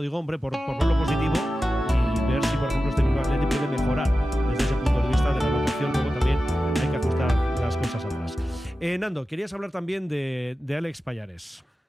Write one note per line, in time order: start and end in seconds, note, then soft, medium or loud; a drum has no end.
0.54 0.82 C#4 medium
0.81 1.00 A1 loud
0.81 2.93 A3 medium
0.81 2.93 C#4 medium
0.81 2.93 E4 medium
0.81 1.08 E4 loud
0.81 2.95 C#5 medium
0.81 5.09 E5 medium
0.81 2.95 A5 medium
0.81 2.95 E6 medium
0.81 kick loud
0.81 closed hi-hat medium
1.08 1.36 A1 medium
1.08 1.62 G4 loud
1.08 closed hi-hat medium
1.35 snare loud
1.35 closed hi-hat medium
1.62 1.81 A1 loud
1.62 1.90 F#4 medium
1.62 closed hi-hat medium
1.89 2.08 A1 loud
1.89 2.42 E4 medium
1.89 kick loud
1.89 closed hi-hat medium
2.16 2.35 B1 loud
2.16 closed hi-hat medium
2.43 2.62 A1 loud
2.43 2.68 E4 medium
2.43 snare loud
2.43 closed hi-hat medium
2.70 2.89 F#1 medium
2.70 3.74 E4 medium
2.70 closed hi-hat medium
2.97 3.16 G1 loud
2.97 5.09 B3 medium
2.97 5.09 D4 medium
2.97 5.09 G4 medium
2.97 5.11 B4 medium
2.97 5.11 G5 medium
2.97 9.42 D6 medium
2.97 kick loud
2.97 closed hi-hat medium
3.24 3.53 G1 loud
3.24 closed hi-hat medium
3.51 snare loud
3.51 closed hi-hat medium
3.78 3.97 G1 loud
3.78 closed hi-hat medium
4.05 4.24 G1 loud
4.05 kick loud
4.05 closed hi-hat medium
4.32 4.51 A1 medium
4.32 closed hi-hat medium
4.59 4.78 G1 loud
4.59 snare loud
4.59 closed hi-hat medium
4.86 5.05 C#2 medium
4.86 5.14 D4 medium
4.86 kick medium
4.86 closed hi-hat medium
5.13 5.32 D2 loud
5.13 6.99 A3 medium
5.13 6.99 D4 medium
5.13 5.40 F#4 loud
5.13 6.99 F#4 medium
5.13 7.01 A4 medium
5.13 7.01 D5 medium
5.13 7.01 F#5 medium
5.13 kick loud
5.13 closed hi-hat medium
5.40 5.69 D2 medium
5.40 5.94 A4 loud
5.40 closed hi-hat medium
5.67 snare loud
5.67 closed hi-hat medium
5.94 6.13 D2 loud
5.94 6.02 G4 loud
5.94 closed hi-hat medium
6.21 6.40 D2 loud
6.21 7.29 A4 loud
6.21 kick loud
6.21 closed hi-hat medium
6.48 6.77 E2 medium
6.48 closed hi-hat medium
6.76 6.94 D2 loud
6.76 snare loud
6.76 closed hi-hat medium
7.02 7.40 E2 medium
7.02 9.42 B3 medium
7.02 9.42 E4 medium
7.02 9.42 G4 medium
7.02 9.43 B4 medium
7.02 9.43 E5 medium
7.02 9.43 G5 medium
7.02 closed hi-hat medium
7.30 9.15 G4 medium
7.30 kick loud
7.30 closed hi-hat medium
7.57 7.85 E2 medium
7.57 closed hi-hat medium
7.83 snare loud
7.83 closed hi-hat medium
8.10 8.30 E2 loud
8.10 closed hi-hat medium
8.38 8.57 E2 loud
8.38 kick medium
8.38 closed hi-hat medium
8.65 8.84 F#2 loud
8.65 kick medium
8.65 closed hi-hat medium
8.92 9.11 E2 loud
8.92 closed hi-hat medium
8.92 high tom soft
9.19 9.38 D2 medium
9.19 closed hi-hat medium
9.19 mid tom medium
9.32 floor tom medium